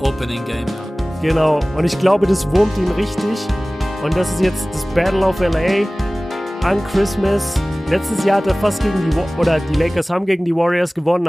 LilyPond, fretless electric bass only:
\new Staff \with { instrumentName = "Fretless electric bass" } { \clef bass \time 4/4 \key aes \major \tempo 4 = 96 des,8 r16 des,16 r8 f,8 r8 des,8 des16 r16 des,16 g,,16 | aes,,8 aes,,8 r8 c,8 r8 aes,,8 g,,8 fes,,8 | f,,8 f,,8 r8 f,,8 r8 aes,,8 f,,8 d,8 | ees,8 ees,8 r8 g,8 r8 ees,8 des,8 f,8 | }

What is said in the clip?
Opening Game, ja. Genau. Und ich glaube, das wurmt ihn richtig. Und das ist jetzt das Battle of LA an Christmas. Letztes Jahr hat er fast gegen die, oder die Lakers haben gegen die Warriors gewonnen,